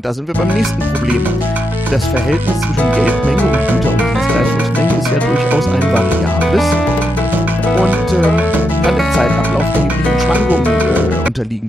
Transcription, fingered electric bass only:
0.34 A1
0.80 D2
1.25 A1
2.01 E1
2.32 G#1
2.47 A1
3.23 C#2
3.68 A#1
4.44 A#2
4.89 B2
5.65 F#2
6.11 E2
6.87 B1
7.32 A1
8.08 E2
8.53 D2
9.30 A1
9.74 B1
10.50 D#2
10.96 E2

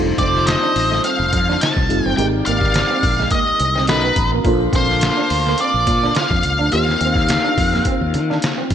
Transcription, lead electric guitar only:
0.19 D5
0.47 D#5
1.05 F5
1.61 A5
2.06 G5
2.17 G5
2.46 F5
3.32 D#5
3.89 B4
4.76 C5
5.61 D5
6.17 F5
6.73 F5

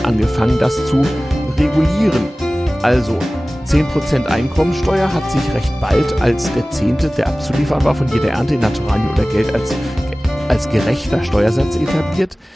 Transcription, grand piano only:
0.22 D3 C4 F4
0.76 D3 C4 E4
1.16 D3 C4 G4
1.57 D3 C4 E4
1.98 D3 C4 F4
2.39 D3 C4 G4
2.93 D3 C4 F4
3.33 D3 C4 F4
3.75 D3 C4 G4
4.15 D3 C4 F4
4.56 D3 C4 G4
5.10 D3 C4 G4
5.50 D3 C4 G4
5.91 D3 C4 G4
6.31 D3 C4 G4
6.72 D3 C4 E4
7.26 D3 C4 G4
7.66 D3 C4 G4
7.81 D3 C4 F4
8.48 D3 C4 F4
8.89 D3 C4 F4
9.43 D3 C4 E4
9.84 D3 C4 F4
10.24 D3 C4 F4
10.64 D3 C4 F4
11.05 D3 C4 E4
11.58 D3 C4 E4
11.99 D3 C4 F4

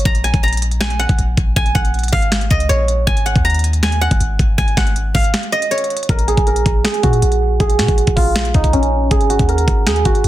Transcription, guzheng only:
Already playing: C#5 D#5 F5
0.05 A#5
0.24 G#5
0.43 A#5
0.80 G#5
0.99 F#5
1.56 G#5
1.75 F#5
2.12 F5
2.51 D#5
2.69 C#5
3.07 G#5
3.26 F#5
3.45 A#5
3.83 G#5
4.01 F#5
4.58 G#5
4.77 F#5
5.14 F5
5.52 D#5
5.71 C#5
6.09 A#4
6.28 G#4
6.47 A#4
6.84 G#4
7.03 F#4
7.60 G#4
7.78 F#4
8.16 F4
8.54 D#4
8.73 C#4
9.11 G#4
9.30 F#4
9.49 A#4
9.87 G#4
10.05 F#4

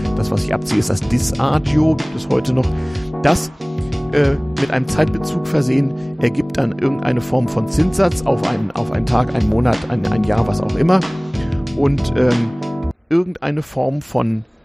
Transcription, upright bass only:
Already playing: G#1
1.02 E1
1.66 E1
2.50 D2
2.63 D#2
3.78 A#1
4.24 C#2
4.89 G#1
7.79 D#2
8.95 A#1
9.40 C#2
10.05 G#1
11.34 E1
11.98 E1
12.83 D2

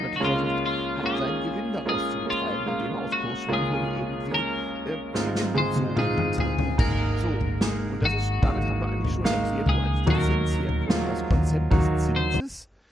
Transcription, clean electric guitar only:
Already playing: D#4
0.16 F#4
0.25 F4
0.66 F4
1.06 G#4
1.89 G#4
2.30 F4
3.12 F#4
3.53 G#4
4.34 A#4
5.58 C5
5.99 G#4
6.40 G#4
6.80 A#4
8.05 F#4
9.69 G#4
10.10 A#4
10.91 G#4
12.16 C5

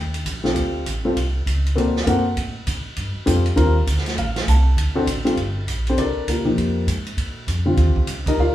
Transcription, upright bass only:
Already playing: D#2
0.26 A#1
0.55 D2
0.86 A1
1.16 C2
1.46 C#2
1.76 D2
2.06 F#2
2.36 A2
2.67 A#2
2.97 G2
3.15 muted upright bass stroke
3.27 F2
3.57 D#2
3.87 D2
4.17 A1
4.47 C2
4.77 D2
5.07 A1
5.37 G1
5.67 A#1
5.98 C2
6.16 muted upright bass stroke
6.27 D2
6.57 F2
6.87 G#2
7.17 A#2
7.47 F2
7.77 D#2
8.07 C2
8.38 D2

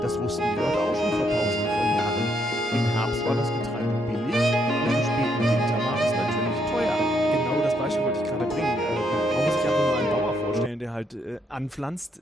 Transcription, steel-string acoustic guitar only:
Already playing: G#3 G#4
0.04 F2
0.38 G#4
0.57 F2 D#4
0.92 G#4
1.11 F2 D#4
1.46 G#3
1.64 F2
1.99 G#4
2.17 A#2
2.52 G#4
2.72 A#2 C#4
3.07 G#4
3.26 A#2 C#4
3.60 G#3
3.80 A#2
4.15 G#4
4.33 A#2
4.67 C#4
4.85 A#2 C#4
5.21 C#4
5.40 A#2 C#4
5.74 G#3
5.92 G#2
6.26 G2
6.45 F2
6.80 G#4
6.99 F2 D#4
7.33 G#4
7.51 F2 D#4
7.86 G#3
8.06 F2
8.40 F4
8.50 G#4
8.58 F2
8.92 G#4
9.12 F2 D#4
9.46 F4
9.57 G#4
9.65 F2 D#4
10.00 G#3
10.18 G#2
10.54 A#2

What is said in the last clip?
Das wussten die Leute auch schon vor tausenden von Jahren. Im Herbst war das Getreide billig und im späten Winter war es natürlich teuer. Genau das Beispiel wollte ich gerade bringen. Ähm, man muss sich einfach nur einen Bauer vorstellen, der halt äh, anpflanzt.